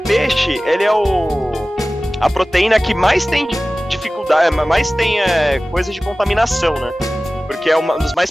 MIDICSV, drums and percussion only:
0, 0, Header, 1, 2, 480
1, 0, Start_track
1, 0, Tempo, 496689
1, 1008, Time_signature, 7, 3, 24, 8
1, 7867, End_track
2, 0, Start_track
2, 0, Title_t, "Drums"
2, 52, Note_on_c, 9, 38, 87
2, 52, Note_on_c, 9, 42, 76
2, 149, Note_off_c, 9, 38, 0
2, 149, Note_off_c, 9, 42, 0
2, 298, Note_on_c, 9, 42, 58
2, 394, Note_off_c, 9, 42, 0
2, 535, Note_on_c, 9, 42, 75
2, 632, Note_off_c, 9, 42, 0
2, 774, Note_on_c, 9, 42, 59
2, 870, Note_off_c, 9, 42, 0
2, 1017, Note_on_c, 9, 36, 91
2, 1018, Note_on_c, 9, 42, 76
2, 1113, Note_off_c, 9, 36, 0
2, 1115, Note_off_c, 9, 42, 0
2, 1255, Note_on_c, 9, 36, 63
2, 1255, Note_on_c, 9, 42, 55
2, 1351, Note_off_c, 9, 36, 0
2, 1351, Note_off_c, 9, 42, 0
2, 1496, Note_on_c, 9, 42, 55
2, 1593, Note_off_c, 9, 42, 0
2, 1731, Note_on_c, 9, 38, 88
2, 1731, Note_on_c, 9, 42, 69
2, 1828, Note_off_c, 9, 38, 0
2, 1828, Note_off_c, 9, 42, 0
2, 1968, Note_on_c, 9, 42, 50
2, 1972, Note_on_c, 9, 36, 68
2, 2065, Note_off_c, 9, 42, 0
2, 2069, Note_off_c, 9, 36, 0
2, 2208, Note_on_c, 9, 42, 72
2, 2211, Note_on_c, 9, 36, 88
2, 2305, Note_off_c, 9, 42, 0
2, 2308, Note_off_c, 9, 36, 0
2, 2444, Note_on_c, 9, 42, 56
2, 2449, Note_on_c, 9, 36, 73
2, 2541, Note_off_c, 9, 42, 0
2, 2546, Note_off_c, 9, 36, 0
2, 2686, Note_on_c, 9, 42, 70
2, 2689, Note_on_c, 9, 36, 98
2, 2783, Note_off_c, 9, 42, 0
2, 2786, Note_off_c, 9, 36, 0
2, 2930, Note_on_c, 9, 36, 60
2, 2931, Note_on_c, 9, 42, 54
2, 3027, Note_off_c, 9, 36, 0
2, 3028, Note_off_c, 9, 42, 0
2, 3169, Note_on_c, 9, 42, 61
2, 3265, Note_off_c, 9, 42, 0
2, 3406, Note_on_c, 9, 38, 94
2, 3406, Note_on_c, 9, 42, 72
2, 3502, Note_off_c, 9, 38, 0
2, 3502, Note_off_c, 9, 42, 0
2, 3646, Note_on_c, 9, 42, 56
2, 3742, Note_off_c, 9, 42, 0
2, 3880, Note_on_c, 9, 42, 78
2, 3976, Note_off_c, 9, 42, 0
2, 4119, Note_on_c, 9, 42, 60
2, 4216, Note_off_c, 9, 42, 0
2, 4366, Note_on_c, 9, 42, 80
2, 4367, Note_on_c, 9, 36, 98
2, 4462, Note_off_c, 9, 42, 0
2, 4464, Note_off_c, 9, 36, 0
2, 4606, Note_on_c, 9, 42, 62
2, 4608, Note_on_c, 9, 36, 68
2, 4703, Note_off_c, 9, 42, 0
2, 4705, Note_off_c, 9, 36, 0
2, 4850, Note_on_c, 9, 42, 56
2, 4947, Note_off_c, 9, 42, 0
2, 5094, Note_on_c, 9, 38, 89
2, 5094, Note_on_c, 9, 42, 69
2, 5191, Note_off_c, 9, 38, 0
2, 5191, Note_off_c, 9, 42, 0
2, 5330, Note_on_c, 9, 42, 50
2, 5332, Note_on_c, 9, 36, 64
2, 5426, Note_off_c, 9, 42, 0
2, 5429, Note_off_c, 9, 36, 0
2, 5571, Note_on_c, 9, 36, 91
2, 5572, Note_on_c, 9, 42, 69
2, 5668, Note_off_c, 9, 36, 0
2, 5669, Note_off_c, 9, 42, 0
2, 5812, Note_on_c, 9, 36, 76
2, 5816, Note_on_c, 9, 42, 54
2, 5909, Note_off_c, 9, 36, 0
2, 5913, Note_off_c, 9, 42, 0
2, 6040, Note_on_c, 9, 82, 53
2, 6050, Note_on_c, 9, 42, 70
2, 6051, Note_on_c, 9, 36, 90
2, 6136, Note_off_c, 9, 82, 0
2, 6146, Note_off_c, 9, 42, 0
2, 6148, Note_off_c, 9, 36, 0
2, 6289, Note_on_c, 9, 42, 51
2, 6291, Note_on_c, 9, 36, 63
2, 6386, Note_off_c, 9, 42, 0
2, 6388, Note_off_c, 9, 36, 0
2, 6532, Note_on_c, 9, 42, 52
2, 6629, Note_off_c, 9, 42, 0
2, 6766, Note_on_c, 9, 82, 17
2, 6779, Note_on_c, 9, 38, 96
2, 6779, Note_on_c, 9, 42, 67
2, 6862, Note_off_c, 9, 82, 0
2, 6875, Note_off_c, 9, 38, 0
2, 6875, Note_off_c, 9, 42, 0
2, 7001, Note_on_c, 9, 82, 59
2, 7015, Note_on_c, 9, 42, 49
2, 7098, Note_off_c, 9, 82, 0
2, 7112, Note_off_c, 9, 42, 0
2, 7261, Note_on_c, 9, 38, 31
2, 7261, Note_on_c, 9, 42, 68
2, 7358, Note_off_c, 9, 38, 0
2, 7358, Note_off_c, 9, 42, 0
2, 7501, Note_on_c, 9, 42, 55
2, 7598, Note_off_c, 9, 42, 0
2, 7725, Note_on_c, 9, 82, 56
2, 7734, Note_on_c, 9, 42, 76
2, 7735, Note_on_c, 9, 36, 105
2, 7821, Note_off_c, 9, 82, 0
2, 7831, Note_off_c, 9, 42, 0
2, 7832, Note_off_c, 9, 36, 0
2, 7867, End_track
0, 0, End_of_file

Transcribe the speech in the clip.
peixe, ele é o a proteína que mais tem dificuldade, mais tem é, coisa de contaminação, né? Porque é um dos mais